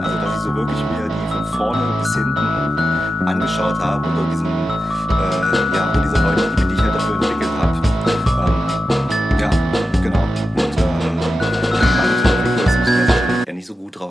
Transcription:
<<
  \new Staff \with { instrumentName = "Glockenspiel" } { \time 4/4 \key a \major \tempo 4 = 143 e'''8 cis'''4 r4. e'''8 d'''8 | e'''8. fis'''8. e'''4 fis'''4. | e'''8 cis'''4 r4. e'''8 d'''8 | e'''8. fis'''8. e'''4 fis'''4. |
e'''8 cis'''4 r4. e'''8 d'''8~ | d'''8 e'''4 a'''2~ a'''8~ | a'''2. fis'''8. e'''16 | \tuplet 3/2 { fis'''8 gis'''16 fis'''8.~ } fis'''4 a'''8 gis'''4. | }
  \new Staff \with { instrumentName = "Overdriven electric guitar" } { \time 4/4 \key a \major <e a cis' e'>8 r4 <e a cis' e'>8 r8 <e a cis' e'>8 r4 | <e a cis' e'>8 r4 <e a cis' e'>8 r8 <e a cis' e'>8 r4 | <e a cis' e'>8 r4 <e a cis' e'>8 r8 <e a cis' e'>8 r4 | <e a cis' e'>8 r4 <e a cis' e'>8 r8 <e a cis' e'>8 r4 |
<e a cis' e'>8 r4 <e a cis' e'>8 r8 <e a cis' e'>8 r4 | <e a cis' e'>8 r4 <e a cis' e'>8 r8 <e a cis' e'>8 r4 | <e a cis' e'>8 r4 <e a cis' e'>8 r8 <e a cis' e'>8 r4 | <b, fis b d' fis'>8 <b, fis b d' fis'>8 <b, fis b d' fis'>8 <b, fis b d' fis'>8 <b, fis b d' fis'>8 <b, fis b d' fis'>8 <b, fis b d' fis'>8 <b, fis b d' fis'>8 | }
  \new Staff \with { instrumentName = "Clean electric guitar" } { \clef bass \time 4/4 \key a \major a,4 d4 e8 a,4 b,8 | a,4 cis8 a,8 d8 e8 a,8 fis8 | a,4 d8 e4. a,4 | a,4 cis8 a,8 d8 e8 a,8 fis8 |
a,4 d4 e8 a,4 b,8 | a,4 cis8 a,8 d8 e8 a,8 fis8 | a,4 d8 e4. a,4 | <b, fis b d' fis'>8 <b, fis b d' fis'>8 <b, fis b d' fis'>8 <b, fis b d' fis'>8 <b, fis b d' fis'>8 <b, fis b d' fis'>8 <b, fis b d' fis'>8 <b, fis b d' fis'>8 | }
  \new Staff \with { instrumentName = "Picked electric bass" } { \clef bass \time 4/4 \key a \major a,,4 d,4 e,8 a,,4 b,,8 | a,,4 cis,8 a,,8 d,8 e,8 a,,8 fis,8 | a,,4 d,8 e,4. a,,4 | a,,4 cis,8 a,,8 d,8 e,8 a,,8 fis,8 |
a,,4 d,4 e,8 a,,4 b,,8 | a,,4 cis,8 a,,8 d,8 e,8 a,,8 fis,8 | a,,4 d,8 e,4. a,,4 | b,,8 b,8 b,,8 b,16 r16 b,,8 b,8 b,,16 r16 b,8 | }
  \new DrumStaff \with { instrumentName = "Drums" } \drummode { \time 4/4 r4 r4 r4 r4 | r4 r4 r4 r4 | r4 r4 r4 r4 | bd8 hh8 sn8 hh8 bd8 <hh bd>16 sn16 sn8 <hh bd>8 |
bd8 hh8 sn8 hh8 bd8 <hh bd>8 sn8 <hh bd>8 | bd8 hh8 sn8 hh8 bd8 <hh bd>8 sn8 <hh bd>8 | bd8 hh8 sn8 <hh bd>8 sn8 sn8 sn16 sn16 sn16 sn16 | <cymc bd>8 hho8 <bd sn>8 hho16 sn16 bd8 hho8 <bd sn>8 hho8 | }
>>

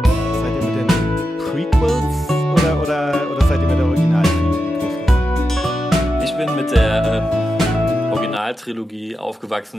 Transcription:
<<
  \new Staff \with { instrumentName = "Clean electric guitar" } { \time 6/8 \key a \major \tempo 4. = 72 cis''4. b'4. | a'4 cis''8 d''4 cis''8 | d''4. cis''4. | b'8.~ b'32 cis''32 d''8 e''4 d''8 |
e''4. e''32 fis''32 e''8. d''16. r32 | }
  \new Staff \with { instrumentName = "Steel-string acoustic guitar" } { \time 6/8 \key a \major << { e'8 cis'8 e'4. cis'8 | e'16 fis'16 fis'8 fis'4. fis'8 | e'8 d'8 e'4. d'8 | fis'8 b16 d'16 fis'4. d'8 |
e'8 cis'8 e'2 | } \\ { a,4 r8 e4 r8 | d4 r8 a4 r8 | e,4 r8 e4 r8 | b,4 r8 d4 r8 |
a,4 r8 a,8 b,8 cis8 | } >> }
  \new Staff \with { instrumentName = "Upright piano" } { \time 6/8 \key a \major r2. | r2. | r2. | r2. |
<a cis' e' cis''>4. <a cis' e' gis'>4. | }
  \new Staff \with { instrumentName = "Upright piano" } { \clef bass \time 6/8 \key a \major r2. | r2. | r2. | r2. |
<a,, a,>2. | }
  \new Staff \with { instrumentName = "Twelve-string acoustic guitar" } { \time 6/8 \key a \major <a, e a cis' a'>8 <a cis' a'>8 <e a cis' a'>8 <a, e a cis' a'>8 <e a cis' a'>8 <a cis' a'>8 | <d a d' fis'>8 <a d' fis'>8 <d a d' fis'>8 <d a d' fis'>8 <d a d' fis'>8 <a d' fis'>8 | <e, b, e a d' e'>8 <e a d' e'>8 <e a d' e'>8 <e, b, e a d' e'>8 <e a d' e'>8 <e a d' e'>8 | <b, fis b d' fis'>8 <b d' fis'>8 <fis b d' fis'>8 <b, fis b d' fis'>8 <fis b d' fis'>8 <b d' fis'>8 |
<a, e a cis' e'>8 <a cis' e'>8 <e a cis' e'>8 <a, e a cis' e'>8 <e a cis' e'>8 <a cis' e'>8 | }
  \new Staff \with { instrumentName = "Picked electric bass" } { \clef bass \time 6/8 \key a \major a,,4 a,8 a,,8 r4 | d,4 d8 d,8 r4 | e,4 e8 e,8 r4 | b,,4 b,8 b,,8 r4 |
a,,4 a,8 a,,8 r4 | }
  \new DrumStaff \with { instrumentName = "Drums" } \drummode { \time 6/8 <cymc bd>8 hh8 hh8 <hh sn>8 hh8 hh8 | <hh bd>8 hh8 hh8 <hh sn>8 hh8 hh8 | <hh bd>8 hh8 hh8 <hh sn>8 hh8 hh8 | <hh bd>8 hh8 hh8 <hh sn>8 hh8 hh8 |
<hh bd>8 hh8 hh8 <hh sn>8 hh8 hh8 | }
>>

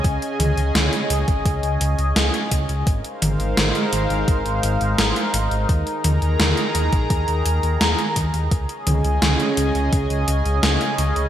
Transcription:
<<
  \new Staff \with { instrumentName = "Analog synth pad" } { \time 4/4 \key des \lydian \tempo 4 = 85 << { <des aes' ees'' aes''>1 | <aes bes' c'' f''>1 | <ees aes' bes' bes''>1 | <des aes' ees'' aes''>1 | } \\ { des'1 | ees'1~ | ees'1 | des'1 | } >> }
  \new Staff \with { instrumentName = "Detuned saw bass" } { \clef bass \time 4/4 \key des \lydian des,16 r16 des,16 des,16 des,16 r16 des,16 aes,,16 des,16 des,16 des,16 des,16 des,16 r16 des,16 des,16 | aes,,16 r16 aes,,16 aes,,16 aes,,16 r16 aes,,16 aes,,16 aes,,16 aes,,16 aes,,16 aes,,16 aes,,16 r16 aes,,16 aes,,16 | ees,16 r16 ees,16 ees,16 ees,16 r16 ees,16 bes,,16 ees,16 ees,16 ees,16 ees,16 ees,16 r16 ees,16 ees,16 | des,16 r16 des,16 des,16 des,16 r16 des,16 des,16 des,16 des,16 des,16 des,16 des,16 r16 des,16 des,16 | }
  \new DrumStaff \with { instrumentName = "Drums" } \drummode { \time 4/4 <hh bd>16 hh16 <hh toml>16 hh16 <hh sn toml>16 hh16 hh16 <hh bd>16 <hh bd>16 hh16 hh16 hh16 <hh sn>16 hh16 <hh bd>16 hh16 | <hh bd>16 hh16 <hh toml>16 hh16 <hh sn toml>16 hh16 hh16 hh16 <hh bd>16 hh16 hh16 hh16 <hh sn>16 hh16 hh16 hh16 | <hh bd>16 hh16 <hh toml>16 hh16 <hh sn toml>16 hh16 hh16 <hh bd>16 <hh bd>16 hh16 hh16 hh16 <hh sn>16 hh16 <hh bd>16 hh16 | <hh bd>16 hh16 <hh toml>16 hh16 <hh sn toml>16 hh16 hh16 hh16 <hh bd>16 hh16 hh16 hh16 <hh sn>16 hh16 hh16 hh16 | }
>>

